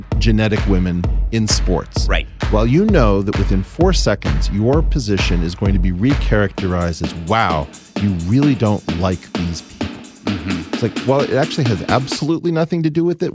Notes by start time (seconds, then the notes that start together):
0.12 kick
0.58 kick, clap
1.04 kick
1.50 kick, clap
1.96 kick
2.42 kick, clap
2.89 kick
3.34 kick, clap
3.81 kick
4.27 kick, clap
4.73 kick
5.19 kick, clap
5.31 clap
5.66 kick
6.11 kick, clap
6.58 kick, snare, shaker
6.70 shaker
6.81 open hi-hat, shaker
6.93 shaker
7.04 kick, snare, shaker
7.16 shaker
7.27 open hi-hat, shaker
7.39 shaker
7.50 kick, snare, shaker
7.62 shaker
7.73 open hi-hat, shaker
7.85 shaker
7.96 kick, snare, shaker
8.08 shaker
8.19 open hi-hat, shaker
8.31 shaker
8.42 kick, snare, shaker
8.54 shaker
8.66 open hi-hat, shaker
8.77 shaker
8.89 kick, snare, shaker
9.01 shaker
9.12 open hi-hat, shaker
9.24 shaker
9.35 kick, snare, shaker
9.47 shaker
9.58 open hi-hat, shaker
9.70 shaker
9.81 kick, snare, shaker
9.93 shaker
10.04 open hi-hat, shaker
10.16 shaker
10.27 kick, snare, shaker
10.39 shaker
10.50 snare, open hi-hat, shaker
10.62 shaker
10.73 kick, snare, shaker
10.85 shaker
10.96 snare, open hi-hat, shaker
11.08 shaker
11.19 kick, snare, shaker
11.31 shaker
11.42 snare, open hi-hat, shaker
11.54 shaker
11.65 kick, snare, shaker
11.77 shaker
11.89 snare, open hi-hat, shaker
12.01 shaker
12.12 kick, snare, shaker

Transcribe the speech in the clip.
genetic women in sports. Right. Well, you know that within four seconds, your position is going to be recharacterized as, wow, you really don't like these people. Mm-hmm. It's like, well, it actually has absolutely nothing to do with it.